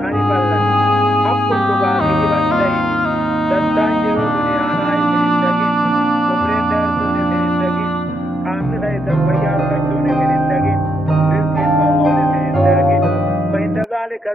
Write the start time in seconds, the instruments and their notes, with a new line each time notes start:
Already playing: harp C2 G2 G3 C4 D4 F4
0.12 harp G#2, cor anglais G#4
0.58 harp G3 A#3 C4 D#4
1.51 harp G3 A#3 C4 D#4, cor anglais G4
2.00 harp D#2, cor anglais D#4
2.50 harp G3 A#3 C4 D#4, cor anglais F4
3.05 cor anglais D#4
3.61 harp G3 A#3 C4 D#4
4.16 harp A#2, cor anglais D4
4.72 harp F3 A#3 C4 D4
5.83 harp F3 A#3 C4 D4
6.40 harp F2
6.96 harp F3 A#3 C4 D4
8.07 harp F3 A#3 C4 D4
8.60 harp C2
8.85 harp C4
9.08 harp D#3 F4 C5
9.13 harp A4
9.34 harp G3 G4 A#4 D5
9.58 harp D4 A4 D#5
9.62 harp C5
9.85 harp C4
10.06 harp D4 G4 C5 G5
10.12 harp D#5
10.35 harp C4
10.59 harp G2
10.85 harp C4
11.06 harp D#3 A#4 D#5 A#5
11.12 harp G5
11.33 harp G3
11.54 harp D4 A4 F5 A5
11.59 harp D5
11.81 harp C4
12.05 harp D4 G4 C5 D#5 G5
12.30 harp C4
12.53 harp G2 F4 A4 C#5 F5
12.79 harp B3
13.02 harp F3 G4 B4 D#5
13.26 harp G3
13.49 harp D#4
13.74 harp B3